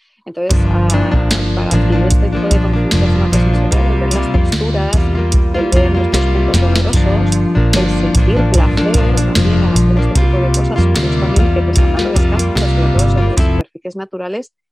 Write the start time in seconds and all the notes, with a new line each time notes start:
0.49 G1 G2 F3 A#3 D4, kick, closed hi-hat
0.90 G2 F3 A#3 D4, closed hi-hat
1.11 A#1 A#3 D4, kick
1.16 F3
1.31 G1, snare, closed hi-hat
1.70 A1 G2 F3 A#3, closed hi-hat
1.74 D4
1.92 F3 A#3 D4
2.10 kick, closed hi-hat
2.33 F3 A#3 D4
2.51 A#1 G2 F3 A#3 D4, kick, closed hi-hat
2.73 F3 A#3 D4
2.91 F1 G2 F3 A#3 D4, snare, closed hi-hat
3.31 A#1 G2 F3 A#3 D4, closed hi-hat
3.53 F3 A#3 D4
3.71 C2 C3 G3 A#3 F4, kick, closed hi-hat
4.11 C3 G3 A#3, closed hi-hat
4.15 F4
4.34 F2 G3 A#3 F4, kick
4.52 D2, snare, closed hi-hat
4.93 E2 C3 G3 A#3, kick, closed hi-hat
4.97 F4
5.15 G3 A#3 F4
5.32 kick, closed hi-hat
5.54 A#3 F4
5.59 G3
5.72 F2 C3 G3 A#3, kick, closed hi-hat
5.76 F4
5.94 A#3 F4
5.99 G3
6.12 C2 C3 G3 A#3 F4, snare, closed hi-hat
6.53 F1 C3 G3 A#3, snare, closed hi-hat
6.57 F4
6.76 snare
6.93 G1 G2 F3 A#3 D4, kick, closed hi-hat
7.32 closed hi-hat
7.55 A#1 F3 A#3 D4
7.73 G1 G2 F3 A#3 D4, snare, closed hi-hat
8.15 A1 G2 F3 A#3, kick, closed hi-hat
8.19 D4
8.36 F3 A#3 D4
8.54 G2 F3 A#3, kick, closed hi-hat
8.58 D4
8.77 F3 A#3 D4, snare
8.94 A#1 G2 F3 A#3, kick, closed hi-hat
8.98 D4
9.17 F3 A#3 D4, closed hi-hat
9.35 F1 G2 F3 A#3 D4, snare, closed hi-hat
9.75 A#1, closed hi-hat
9.97 F3 A#3 D4
10.15 C2 C3 G3 A#3 F4, kick, closed hi-hat
10.54 closed hi-hat
10.76 F2 G3 A#3 F4
10.95 D2 C3 G3 A#3 F4, snare, closed hi-hat
11.35 E2 C3 G3 A#3 F4, kick, closed hi-hat
11.75 C3 G3 A#3 F4, kick, closed hi-hat
11.97 A#3 F4, snare
12.01 G3
12.14 F2 C3 G3 A#3 F4, kick, closed hi-hat
12.37 G3 A#3 F4, closed hi-hat
12.55 C2 C3 G3 A#3 F4, snare, closed hi-hat
12.96 G1, closed hi-hat
13.17 A#3 F4
13.22 G3
13.37 F1 F3 C4 E4 A4, kick, closed hi-hat